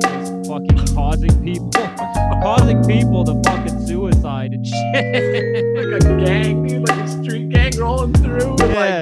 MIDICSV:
0, 0, Header, 1, 5, 480
1, 0, Start_track
1, 0, Key_signature, -6, "minor"
1, 0, Tempo, 857143
1, 1445, Time_signature, 4, 2, 24, 8
1, 4895, End_track
2, 0, Start_track
2, 0, Title_t, "Vibraphone"
2, 0, Program_c, 0, 11
2, 2645, Note_on_c, 0, 77, 69
2, 2649, Note_on_c, 0, 74, 59
2, 2777, Note_off_c, 0, 77, 0
2, 2780, Note_off_c, 0, 74, 0
2, 2786, Note_on_c, 0, 74, 71
2, 2789, Note_on_c, 0, 71, 63
2, 2881, Note_off_c, 0, 74, 0
2, 2882, Note_off_c, 0, 71, 0
2, 2888, Note_on_c, 0, 71, 79
2, 2892, Note_on_c, 0, 68, 69
2, 3019, Note_off_c, 0, 71, 0
2, 3021, Note_off_c, 0, 68, 0
2, 3027, Note_on_c, 0, 70, 81
2, 3254, Note_off_c, 0, 70, 0
2, 3266, Note_on_c, 0, 68, 72
2, 3270, Note_on_c, 0, 65, 61
2, 3494, Note_off_c, 0, 68, 0
2, 3495, Note_off_c, 0, 65, 0
2, 4895, End_track
3, 0, Start_track
3, 0, Title_t, "Tine electric piano"
3, 0, Program_c, 1, 4
3, 0, Control_c, 1, 64, 127
3, 0, Note_on_c, 1, 54, 80
3, 0, Note_on_c, 1, 61, 73
3, 0, Note_on_c, 1, 70, 71
3, 0, Note_on_c, 1, 77, 88
3, 955, Note_off_c, 1, 77, 0
3, 1113, Note_on_c, 1, 82, 62
3, 1115, Note_on_c, 1, 77, 54
3, 1204, Note_off_c, 1, 82, 0
3, 1205, Note_off_c, 1, 77, 0
3, 1212, Note_on_c, 1, 80, 70
3, 1214, Note_on_c, 1, 75, 61
3, 1342, Note_off_c, 1, 80, 0
3, 1343, Note_off_c, 1, 75, 0
3, 1353, Note_on_c, 1, 78, 60
3, 1356, Note_on_c, 1, 73, 53
3, 1418, Note_off_c, 1, 54, 0
3, 1424, Note_off_c, 1, 61, 0
3, 1429, Note_off_c, 1, 70, 0
3, 1438, Note_on_c, 1, 46, 76
3, 1449, Note_on_c, 1, 56, 66
3, 1453, Control_c, 1, 64, 0
3, 1460, Note_on_c, 1, 59, 68
3, 1465, Note_off_c, 1, 73, 0
3, 1471, Note_on_c, 1, 73, 68
3, 1501, Note_off_c, 1, 73, 0
3, 1507, Note_on_c, 1, 74, 84
3, 1567, Control_c, 1, 64, 127
3, 1577, Note_off_c, 1, 78, 0
3, 3339, Note_off_c, 1, 46, 0
3, 3344, Note_off_c, 1, 56, 0
3, 3350, Note_off_c, 1, 59, 0
3, 3357, Note_on_c, 1, 51, 78
3, 3369, Note_on_c, 1, 61, 67
3, 3372, Control_c, 1, 64, 0
3, 3374, Note_off_c, 1, 74, 0
3, 3380, Note_on_c, 1, 65, 57
3, 3391, Note_on_c, 1, 75, 86
3, 3415, Note_off_c, 1, 65, 0
3, 3416, Note_on_c, 1, 66, 75
3, 3484, Control_c, 1, 64, 127
3, 4779, Note_off_c, 1, 51, 0
3, 4785, Note_off_c, 1, 61, 0
3, 4796, Note_off_c, 1, 75, 0
3, 4804, Note_on_c, 1, 54, 84
3, 4808, Note_off_c, 1, 66, 0
3, 4809, Note_on_c, 1, 64, 72
3, 4811, Control_c, 1, 64, 0
3, 4812, Note_on_c, 1, 68, 74
3, 4817, Note_on_c, 1, 70, 72
3, 4821, Note_on_c, 1, 75, 84
3, 4895, Note_off_c, 1, 54, 0
3, 4895, Note_off_c, 1, 64, 0
3, 4895, Note_off_c, 1, 68, 0
3, 4895, Note_off_c, 1, 70, 0
3, 4895, Note_off_c, 1, 75, 0
3, 4895, End_track
4, 0, Start_track
4, 0, Title_t, "Upright bass"
4, 0, Program_c, 2, 32
4, 389, Note_on_c, 2, 29, 93
4, 705, Note_off_c, 2, 29, 0
4, 722, Note_on_c, 2, 34, 91
4, 947, Note_off_c, 2, 34, 0
4, 1205, Note_on_c, 2, 30, 92
4, 1335, Note_off_c, 2, 30, 0
4, 1446, Note_on_c, 2, 34, 111
4, 2383, Note_off_c, 2, 34, 0
4, 3366, Note_on_c, 2, 39, 97
4, 3723, Note_off_c, 2, 39, 0
4, 4229, Note_on_c, 2, 37, 80
4, 4545, Note_off_c, 2, 37, 0
4, 4563, Note_on_c, 2, 34, 91
4, 4787, Note_off_c, 2, 34, 0
4, 4809, Note_on_c, 2, 30, 98
4, 4895, Note_off_c, 2, 30, 0
4, 4895, End_track
5, 0, Start_track
5, 0, Title_t, "Drums"
5, 7, Note_on_c, 9, 42, 63
5, 7, Note_on_c, 9, 82, 64
5, 21, Note_on_c, 9, 38, 101
5, 63, Note_off_c, 9, 42, 0
5, 63, Note_off_c, 9, 82, 0
5, 77, Note_off_c, 9, 38, 0
5, 142, Note_on_c, 9, 82, 50
5, 198, Note_off_c, 9, 82, 0
5, 246, Note_on_c, 9, 82, 47
5, 302, Note_off_c, 9, 82, 0
5, 389, Note_on_c, 9, 36, 87
5, 445, Note_off_c, 9, 36, 0
5, 486, Note_on_c, 9, 42, 63
5, 486, Note_on_c, 9, 82, 69
5, 542, Note_off_c, 9, 42, 0
5, 542, Note_off_c, 9, 82, 0
5, 628, Note_on_c, 9, 82, 40
5, 684, Note_off_c, 9, 82, 0
5, 722, Note_on_c, 9, 36, 94
5, 726, Note_on_c, 9, 82, 52
5, 778, Note_off_c, 9, 36, 0
5, 782, Note_off_c, 9, 82, 0
5, 865, Note_on_c, 9, 82, 50
5, 921, Note_off_c, 9, 82, 0
5, 966, Note_on_c, 9, 42, 65
5, 966, Note_on_c, 9, 82, 68
5, 980, Note_on_c, 9, 38, 104
5, 1022, Note_off_c, 9, 42, 0
5, 1022, Note_off_c, 9, 82, 0
5, 1036, Note_off_c, 9, 38, 0
5, 1104, Note_on_c, 9, 82, 43
5, 1160, Note_off_c, 9, 82, 0
5, 1200, Note_on_c, 9, 82, 42
5, 1256, Note_off_c, 9, 82, 0
5, 1446, Note_on_c, 9, 36, 107
5, 1447, Note_on_c, 9, 42, 64
5, 1447, Note_on_c, 9, 82, 68
5, 1502, Note_off_c, 9, 36, 0
5, 1503, Note_off_c, 9, 42, 0
5, 1503, Note_off_c, 9, 82, 0
5, 1587, Note_on_c, 9, 82, 48
5, 1643, Note_off_c, 9, 82, 0
5, 1682, Note_on_c, 9, 82, 48
5, 1738, Note_off_c, 9, 82, 0
5, 1825, Note_on_c, 9, 82, 46
5, 1881, Note_off_c, 9, 82, 0
5, 1926, Note_on_c, 9, 42, 65
5, 1926, Note_on_c, 9, 82, 66
5, 1940, Note_on_c, 9, 38, 99
5, 1982, Note_off_c, 9, 42, 0
5, 1982, Note_off_c, 9, 82, 0
5, 1996, Note_off_c, 9, 38, 0
5, 2060, Note_on_c, 9, 82, 52
5, 2116, Note_off_c, 9, 82, 0
5, 2165, Note_on_c, 9, 82, 47
5, 2221, Note_off_c, 9, 82, 0
5, 2308, Note_on_c, 9, 36, 81
5, 2308, Note_on_c, 9, 82, 57
5, 2364, Note_off_c, 9, 36, 0
5, 2364, Note_off_c, 9, 82, 0
5, 3365, Note_on_c, 9, 36, 109
5, 3365, Note_on_c, 9, 42, 68
5, 3365, Note_on_c, 9, 82, 68
5, 3421, Note_off_c, 9, 36, 0
5, 3421, Note_off_c, 9, 42, 0
5, 3421, Note_off_c, 9, 82, 0
5, 3505, Note_on_c, 9, 82, 48
5, 3561, Note_off_c, 9, 82, 0
5, 3603, Note_on_c, 9, 82, 44
5, 3659, Note_off_c, 9, 82, 0
5, 3746, Note_on_c, 9, 82, 46
5, 3802, Note_off_c, 9, 82, 0
5, 3845, Note_on_c, 9, 42, 65
5, 3845, Note_on_c, 9, 82, 68
5, 3860, Note_on_c, 9, 38, 96
5, 3901, Note_off_c, 9, 42, 0
5, 3901, Note_off_c, 9, 82, 0
5, 3916, Note_off_c, 9, 38, 0
5, 3979, Note_on_c, 9, 82, 51
5, 4035, Note_off_c, 9, 82, 0
5, 4085, Note_on_c, 9, 82, 47
5, 4141, Note_off_c, 9, 82, 0
5, 4228, Note_on_c, 9, 36, 86
5, 4284, Note_off_c, 9, 36, 0
5, 4324, Note_on_c, 9, 42, 73
5, 4324, Note_on_c, 9, 82, 64
5, 4380, Note_off_c, 9, 42, 0
5, 4380, Note_off_c, 9, 82, 0
5, 4466, Note_on_c, 9, 82, 41
5, 4522, Note_off_c, 9, 82, 0
5, 4561, Note_on_c, 9, 36, 98
5, 4567, Note_on_c, 9, 82, 53
5, 4617, Note_off_c, 9, 36, 0
5, 4623, Note_off_c, 9, 82, 0
5, 4704, Note_on_c, 9, 82, 50
5, 4760, Note_off_c, 9, 82, 0
5, 4804, Note_on_c, 9, 42, 60
5, 4804, Note_on_c, 9, 82, 64
5, 4818, Note_on_c, 9, 38, 108
5, 4860, Note_off_c, 9, 42, 0
5, 4860, Note_off_c, 9, 82, 0
5, 4874, Note_off_c, 9, 38, 0
5, 4895, End_track
0, 0, End_of_file